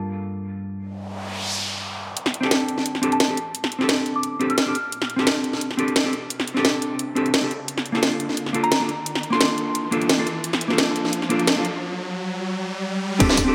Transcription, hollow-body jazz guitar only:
0.00 2.14 G2 medium
0.00 2.14 A#3 medium
0.00 2.15 F4 medium
0.00 2.16 A4 medium
2.40 3.00 C4 medium
2.40 3.00 D4 medium
2.40 3.01 G4 medium
2.45 3.02 A4 loud
3.02 3.17 C4 medium
3.02 3.17 D4 medium
3.02 3.18 G4 medium
3.02 3.18 A4 loud
3.28 3.37 C4 medium
3.28 3.37 D4 medium
3.28 3.38 G4 medium
3.28 3.38 A4 medium
3.79 4.38 C4 medium
3.79 4.38 D4 medium
3.79 4.39 G4 medium
3.83 4.40 A4 loud
4.39 4.55 C4 loud
4.39 4.55 D4 medium
4.39 4.55 G4 medium
4.39 4.56 A4 loud
4.66 4.75 C4 medium
4.66 4.75 D4 medium
4.66 4.76 G4 medium
4.66 4.76 A4 medium
5.16 5.75 C4 medium
5.16 5.76 D4 medium
5.16 5.77 G4 medium
5.21 5.78 A4 loud
5.77 5.93 C4 medium
5.77 5.93 D4 medium
5.77 5.93 G4 medium
5.77 5.94 A4 loud
6.04 6.13 C4 medium
6.04 6.13 D4 medium
6.04 6.14 G4 medium
6.04 6.14 A4 medium
6.54 7.13 C4 medium
6.54 7.14 D4 medium
6.54 7.15 G4 medium
6.59 7.16 A4 loud
7.15 7.30 C4 loud
7.15 7.31 D4 medium
7.15 7.31 G4 medium
7.15 7.32 A4 loud
7.42 7.51 C4 medium
7.42 7.51 D4 medium
7.42 7.52 G4 medium
7.42 7.52 A4 medium
7.92 8.51 A#3 medium
7.92 8.52 D4 medium
7.92 8.53 F4 medium
7.97 8.54 A4 loud
8.53 8.68 A#3 loud
8.53 8.69 D4 medium
8.53 8.69 F4 medium
8.53 8.70 A4 loud
8.80 8.89 A#3 medium
8.80 8.89 D4 medium
8.80 8.90 F4 medium
8.80 8.90 A4 medium
9.30 9.89 A#3 medium
9.30 9.90 D4 medium
9.30 9.91 F4 medium
9.35 9.92 A4 loud
9.91 10.06 A#3 loud
9.91 10.07 D4 medium
9.91 10.07 F4 medium
9.91 10.07 A4 loud
10.18 10.27 A#3 medium
10.18 10.27 D4 medium
10.18 10.27 F4 medium
10.18 10.28 A4 medium
10.68 11.27 A#3 medium
10.68 11.28 D4 medium
10.68 11.29 F4 medium
10.73 11.30 A4 loud
11.29 11.44 A#3 loud
11.29 11.45 D4 medium
11.29 11.45 F4 loud
11.29 11.45 A4 loud
11.56 11.65 A#3 medium
11.56 11.65 D4 medium
11.56 11.65 F4 medium
11.56 11.66 A4 medium
13.19 13.42 C4 loud
13.19 13.43 D4 medium
13.19 13.43 G4 loud
13.19 13.43 A4 loud
13.44 13.54 C4 medium
13.44 13.54 D4 medium
13.44 13.54 G4 medium
13.49 13.54 A4 loud

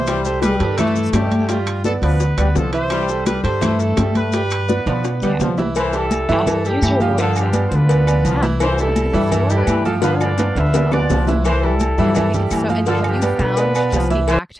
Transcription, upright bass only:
0.00 0.55 C2 medium
0.60 1.10 G2 medium
1.13 1.96 G2 medium
2.02 2.35 D2 loud
2.38 2.54 D2 medium
2.55 3.38 C2 loud
3.44 3.94 G2 loud
3.97 4.81 G2 medium
4.86 5.20 B2 loud
5.22 5.39 D2 medium
5.39 6.23 C2 medium
6.29 6.79 G2 medium
6.82 7.66 G2 loud
7.71 8.21 D2 loud
8.25 9.08 C2 loud
9.13 9.63 G2 loud
9.67 10.50 G2 medium
10.55 11.05 D2 medium
11.10 11.93 C2 medium
11.98 12.48 G2 loud
12.51 13.34 G2 medium
13.39 13.89 B2 loud
13.92 14.39 C2 loud

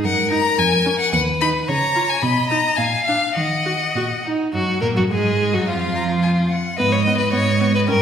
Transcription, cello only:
0.04 0.47 F#2 medium
0.58 1.01 F2 medium
1.13 1.56 D#2 medium
1.69 2.11 C#3 medium
2.23 2.66 B2 medium
2.78 3.24 A#2 medium
3.36 3.83 D#3 medium
3.95 4.42 A#2 soft
4.54 4.62 F#2 medium
4.82 4.88 A#2 medium
4.96 5.02 F#2 soft
5.11 5.55 G#2 medium
5.53 5.67 F#2 soft
5.68 6.50 F2 medium
6.79 7.27 G#2 medium
7.34 7.83 G#2 medium
7.89 8.02 G2 medium

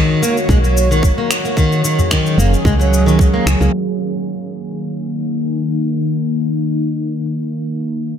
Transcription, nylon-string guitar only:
0.00 0.21 D#3 medium
0.22 0.36 A#3 medium
0.50 0.57 G#3 medium
0.64 0.89 F#3 medium
0.91 1.03 D#3 medium
1.18 1.30 A#3 medium
1.45 1.57 A#3 medium
1.57 1.83 D#3 loud
1.85 1.98 D#3 medium
2.12 2.37 D#3 medium
2.38 2.52 A#3 loud
2.65 2.73 G#3 medium
2.79 3.05 F#3 medium
3.06 3.18 D#3 medium
3.34 3.46 A#3 medium
3.61 3.73 A#3 medium

